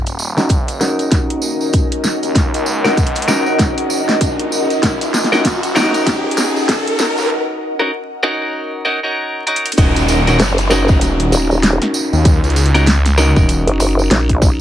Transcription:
Already playing: C#4, riser
0.06 D#1, closed hi-hat, tambourine
0.19 tambourine
0.37 C#4 D#4 F#4 A#4, snare, tambourine
0.48 F#1 D#5, kick, closed hi-hat, tambourine
0.68 closed hi-hat, tambourine
0.81 C#4 D#4 F#4 A#4, snare, tambourine
0.99 closed hi-hat, tambourine
1.11 D#1, kick, snare, closed hi-hat, tambourine
1.30 closed hi-hat
1.42 D#1, tambourine
1.61 F#5, tambourine
1.73 kick, closed hi-hat, tambourine
1.92 closed hi-hat
2.04 snare, tambourine
2.23 D#2, closed hi-hat, tambourine
2.35 kick, snare, closed hi-hat, tambourine
2.54 C#2, closed hi-hat, tambourine
2.66 tambourine
2.84 C#4 D#4 F#4 A#4, snare, tambourine
2.97 kick, closed hi-hat, tambourine
3.07 closed hi-hat
3.15 closed hi-hat, tambourine
3.22 closed hi-hat
3.28 C#4 D#4 F#4 A#4, snare, tambourine
3.46 D#1, tambourine
3.59 kick, snare, closed hi-hat, tambourine
3.77 F#1, closed hi-hat
3.90 tambourine
4.09 snare, tambourine
4.21 A#1, kick, closed hi-hat, tambourine
4.39 closed hi-hat
4.52 tambourine
4.70 closed hi-hat, tambourine
4.83 kick, snare, closed hi-hat, tambourine
5.01 D#1, closed hi-hat, tambourine
5.14 snare, tambourine
5.24 snare
5.32 C#4 D#4 F#4 A#4, snare, tambourine
5.45 F#1, kick, snare, closed hi-hat, tambourine
5.63 closed hi-hat, tambourine
5.75 C#4 D#4 F#4 A#4, snare, tambourine
5.79 snare
5.82 snare
5.85 snare
5.91 snare, closed hi-hat, tambourine
6.07 D#1, kick, snare, closed hi-hat, tambourine
6.31 closed hi-hat
6.37 D#1, snare, tambourine
6.56 tambourine
6.68 kick, snare, closed hi-hat, tambourine
6.87 closed hi-hat
6.99 snare, tambourine
7.18 D#2, tambourine
7.80 C#4 D#4 F#4 A#4
8.23 C#4 D#4 F#4 A#4
8.85 C#4 D#4 F#4 A#4
9.03 C#4 D#4 F#4 A#4
9.47 C#4 D#4 F#4 A#4, closed hi-hat
9.56 closed hi-hat
9.66 closed hi-hat
9.72 closed hi-hat
9.77 D#1 C#4 D#4 F#4 A#4, kick, closed hi-hat, tambourine, downlifter
9.96 D#1, closed hi-hat, tambourine
10.08 open hi-hat, tambourine
10.27 C#4 D#4 F#4 A#4, closed hi-hat, tambourine
10.39 F#1, snare, closed hi-hat, tambourine
10.58 closed hi-hat, tambourine
10.70 C#4 D#4 F#4 A#4, tambourine
10.88 kick, tambourine
11.01 D#1, closed hi-hat, tambourine
11.20 closed hi-hat
11.32 D#1, open hi-hat, tambourine
11.51 tambourine
11.63 snare, closed hi-hat, tambourine
11.82 snare, closed hi-hat
11.94 tambourine
12.13 D#2, tambourine
12.25 kick, closed hi-hat, tambourine
12.44 C#2, closed hi-hat, tambourine
12.50 closed hi-hat
12.56 closed hi-hat, open hi-hat, tambourine
12.66 closed hi-hat
12.74 C#4 D#4 F#4 A#4, closed hi-hat, tambourine
12.87 snare, closed hi-hat, tambourine
13.05 snare, closed hi-hat, tambourine
13.18 C#4 D#4 F#4 A#4, tambourine
13.36 D#1, kick, tambourine
13.49 closed hi-hat, tambourine
13.67 F#1, closed hi-hat
13.80 open hi-hat, tambourine
13.99 tambourine
14.10 A#1, snare, closed hi-hat, tambourine
14.29 kick, closed hi-hat
14.42 kick, snare, tambourine

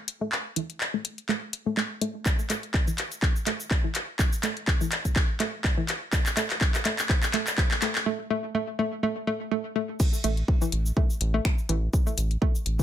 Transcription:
0.08 closed hi-hat
0.21 A3
0.32 clap
0.56 E3, closed hi-hat
0.70 closed hi-hat
0.81 clap
0.94 A3
1.05 closed hi-hat
1.18 closed hi-hat
1.29 A3, clap
1.53 closed hi-hat
1.66 A3
1.77 A3, clap
2.01 A3, closed hi-hat
2.26 kick, clap, shaker
2.39 shaker
2.50 A3, clap, closed hi-hat, shaker
2.63 closed hi-hat
2.74 kick, clap
2.87 E3, shaker
2.98 clap, closed hi-hat
3.12 closed hi-hat, shaker
3.22 kick, clap
3.36 shaker
3.47 A3, clap, closed hi-hat
3.60 shaker
3.71 kick, clap
3.84 E3
3.95 clap, closed hi-hat
4.19 kick, clap, shaker
4.33 shaker
4.43 A3, clap, closed hi-hat, shaker
4.57 closed hi-hat
4.68 kick, clap
4.81 E3, shaker
4.92 clap, closed hi-hat
5.05 kick, closed hi-hat, shaker
5.16 kick, clap
5.40 A3, clap, closed hi-hat
5.64 kick, clap
5.78 E3
5.89 clap, closed hi-hat
6.13 kick, clap, shaker
6.26 clap, shaker
6.37 A3, clap, closed hi-hat, shaker
6.50 clap, closed hi-hat
6.61 kick, clap
6.74 clap, shaker
6.85 A3, clap, closed hi-hat
6.99 clap, closed hi-hat, shaker
7.09 kick, clap
7.23 clap, shaker
7.34 A3, clap, closed hi-hat
7.47 clap, shaker
7.58 kick, clap
7.71 clap
7.82 A3, clap, closed hi-hat
7.95 clap
8.06 A3
8.30 A3
8.55 A3
8.79 A3
9.03 A3
9.27 A3
9.51 A3
9.76 A3
10.00 kick, crash, shaker
10.13 shaker
10.24 A1 A3, closed hi-hat, shaker
10.37 closed hi-hat
10.48 kick
10.61 E3, shaker
10.72 A1, closed hi-hat
10.86 shaker
10.97 A3, kick
11.10 shaker
11.21 A1, closed hi-hat
11.34 A3
11.45 finger snap, kick
11.58 shaker
11.69 A1 E3, closed hi-hat
11.93 kick, shaker
12.07 A3, shaker
12.18 A1, closed hi-hat, shaker
12.31 closed hi-hat
12.42 A3, kick
12.55 shaker
12.66 A1, closed hi-hat
12.79 E3, kick, shaker

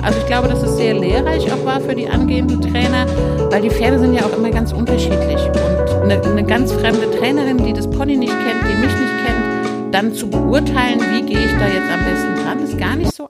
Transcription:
Already playing: B1 D3 F#3 B3 C#4
0.09 C#5, snare, closed hi-hat
0.34 snare
0.43 B1 D3 A3 C#4 B4, kick, closed hi-hat
0.65 A4, closed hi-hat
0.78 F#4, closed hi-hat
0.98 closed hi-hat
1.10 D2 B4, kick, closed hi-hat
1.33 G#4, closed hi-hat
1.45 snare, closed hi-hat
1.79 open hi-hat
2.01 closed hi-hat
2.13 E2 D3 F#3 A3 D4 E4, kick, closed hi-hat
2.37 closed hi-hat
2.49 closed hi-hat
2.69 closed hi-hat
2.81 C#5, snare, closed hi-hat
3.04 snare, closed hi-hat
3.16 D2 B4, kick, closed hi-hat
3.38 A4, closed hi-hat
3.51 G#4, closed hi-hat
3.71 kick
3.84 E2 A4, closed hi-hat
4.06 B4, closed hi-hat
4.18 snare, closed hi-hat
4.41 closed hi-hat
4.52 D2 F#4, kick, closed hi-hat
4.74 closed hi-hat
4.87 D2 F#3 B3 E4 B4, closed hi-hat
5.09 D5, snare, closed hi-hat
5.21 closed hi-hat
5.35 C#5
5.42 closed hi-hat
5.54 D5, snare, closed hi-hat
5.77 B4, closed hi-hat
5.89 F#2, closed hi-hat
6.02 B4
6.10 closed hi-hat
6.23 F#1 E3 G#3 A3 C#4 E4 C#5, closed hi-hat
6.48 F#4
6.57 G#1, closed hi-hat
6.71 G#4
6.78 closed hi-hat
6.90 A4, snare, closed hi-hat
7.13 closed hi-hat
7.17 B4
7.24 open hi-hat
7.46 closed hi-hat
7.59 F#1 G#3 C#4 E4, kick, closed hi-hat
7.63 A3 G#4
7.92 kick, closed hi-hat
8.14 G#3 C#4 E4, closed hi-hat
8.19 A3 G#4
8.26 F#4, cross-stick, closed hi-hat
8.51 cross-stick
8.62 F#1 G#3 C#4 E4 A4, kick, closed hi-hat
8.66 A3 G#4
8.83 F#2 F#4, closed hi-hat
8.96 closed hi-hat
9.28 A3 C#4, kick, closed hi-hat
9.32 E4 F#4
9.40 G#4
9.51 closed hi-hat
9.63 cross-stick, closed hi-hat
9.97 closed hi-hat
10.19 closed hi-hat
10.32 B1 A3 C#4 D4 F#4, closed hi-hat
10.56 cross-stick
10.66 closed hi-hat
10.87 A3 C#4 D4, closed hi-hat
10.91 F#4
10.99 F#4, cross-stick, closed hi-hat
11.22 closed hi-hat
11.34 C#2 A3 C#4 D4 A4, kick, closed hi-hat
11.38 G4
11.44 G#4
11.54 B2 F#4, kick, closed hi-hat
11.68 closed hi-hat
11.89 closed hi-hat
12.01 A3 C#4 D4, kick, closed hi-hat
12.06 A4
12.24 closed hi-hat
12.36 cross-stick, closed hi-hat
12.59 closed hi-hat
12.69 F#1, closed hi-hat
12.91 closed hi-hat
13.04 G#1 D3 G#3 A#3 B3 D4 F#4, kick, closed hi-hat

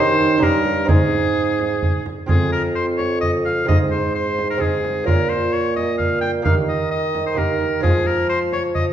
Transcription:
Already playing: D#3 C#4 D#4 G4 C5
0.19 frame drum
0.38 G2 C#4 D#4 G4
0.42 A#4, frame drum
0.65 frame drum
0.85 G#2 C4 D#4 G#4, frame drum
0.89 G#4
1.60 frame drum
1.83 frame drum
2.06 frame drum
2.26 F2 C4 F4 G#4, frame drum
2.52 A#4
2.75 C5
2.97 C#5, frame drum
3.21 D#5, frame drum
3.45 F5, frame drum
3.65 G#2 C4 D#4 G#4 D#5, frame drum
3.91 C5
4.15 C5
4.39 frame drum
4.50 A#4
4.57 C4 D#4 G#4
4.62 frame drum
4.85 frame drum
5.04 A#2 A#3 C#4 F4 A#4, frame drum
5.29 C5
5.52 C#5
5.76 D#5, frame drum
5.98 F5, frame drum
6.21 G5, frame drum
6.42 D#3 A#3 D#4 G4 F5, frame drum
6.68 D#5
6.91 D#5
7.15 frame drum
7.26 C5
7.34 A#3 D#4 G4 A#4, frame drum
7.61 frame drum
7.80 F3 G#3 C4 F4 G#4, frame drum
8.07 A#4
8.29 C5
8.52 C#5, frame drum
8.75 D#5, frame drum

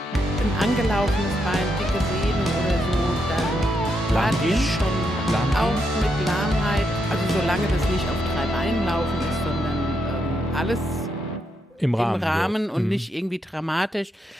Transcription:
Already playing: D3 A3 D4 F#4
0.14 G1 G2 D3 G3 B3 D4 G4 B4 D5, kick, crash
0.37 G1 G2 D3 G3 B3 D4 G4, kick, crash
0.42 G3
0.60 G1 G2 D3 G3 B3 D4 G4 B4 D5 B5, snare, crash
0.65 G4
0.84 G2 D3 G3 B3 D4 G4, kick, crash
1.07 G1 G2 D3 G3 B3 D4 G4 B4 E5 A5, kick, crash
1.30 D2 G2 D3 G3 B3 D4 G4, crash
1.53 G1 G2 D3 G3 B3 D4 G4 B4 E5 G5, snare, crash
1.76 G2 D3 G3 B3 D4 G4 E5, crash
1.89 kick
2.00 E1 E2 B2 E3 G3 B3 E4 G4 B4 E5, kick, crash
2.22 E1 E2 B2 E3 G3 B3 E4, kick, crash
2.46 E1 E2 B2 E3 G3 B3 E4 G4 B4 E5, snare, crash
2.68 E1 E2 B2 E3 G3 B3 E4, kick, crash
2.85 D5
2.93 E1 E2 B2 E3 G3 B3 E4 G4 B4 C#5, kick, crash
3.15 E1 E2 B2 G3 B3 E4, crash
3.20 E3
3.38 G1 E2 B2 E3 G3 B3 E4 G4 B4 G5, snare, crash
3.44 B4
3.62 A1 A2 E3 A3 C#4 E4 A4 C#5 E5, kick, snare, crash
3.67 A2
3.85 A1 A2 E3 A3 C#5, crash
3.90 C#4 E4
4.09 A1 A2 E3 C#4 E4, kick, crash
4.13 A3
4.32 A1 A2 E3 A3 C#4 E4 A4 C#5 E5, snare, crash
4.37 E5
4.54 A2 E3 A3 C#4 E4, kick, crash
4.59 A3
4.79 A1 A2 E3 A3 C#4 E4 A4 C#5 E5, kick, crash
4.83 E4
5.03 E2 A2 E3 C#4 E4, crash
5.08 A3
5.19 C#5
5.27 C#2 A2 E3 A3 C#4 E4 A4 C#5 F#5, snare, crash
5.52 D2 D3 A3 D4 F#4 A4 D5 F#5, kick, snare, crash
5.56 D5
5.75 D2 D3 A3 D4 F#4 E5, crash
6.00 D2 D3 A3 D4 F#4 F#5, kick, crash
6.25 D2 D3 A3 D4 F#4 A4 D5 F#5, snare, crash
6.49 D2 D3 A3 D4 F#4 E5, kick, crash
6.54 A3
6.75 A1 A2 E3 A3 E4 A4 C#5 E5, kick, crash
6.79 C#4 E4
7.02 A1 A2 E3 A3 C#4 E4, crash
7.28 E1 A2 E3 A3 C#4 E4 A4 C#5 E5, snare, crash
7.55 D2 A2 E3 A3 C#4 E4, snare, crash
7.70 kick
7.80 E1 E2 B2 E3 G4 B4 E5, kick, crash
7.84 G3 B3 E4 E5
9.21 cross-stick

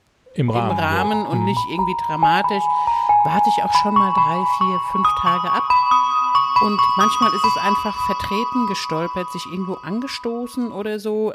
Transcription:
0.48 B5
0.70 G#5
1.13 A#5
1.57 B5
1.79 A#5
2.23 G#5
2.44 B5
2.87 A#5
3.09 G#5
3.75 B5
3.96 C#6
4.18 B5
4.61 C#6
5.05 D#6
5.26 C#6
5.70 B5
5.91 D#6
6.35 C#6
6.56 B5
6.79 C#6
7.01 D#6
7.22 C#6
7.44 B5

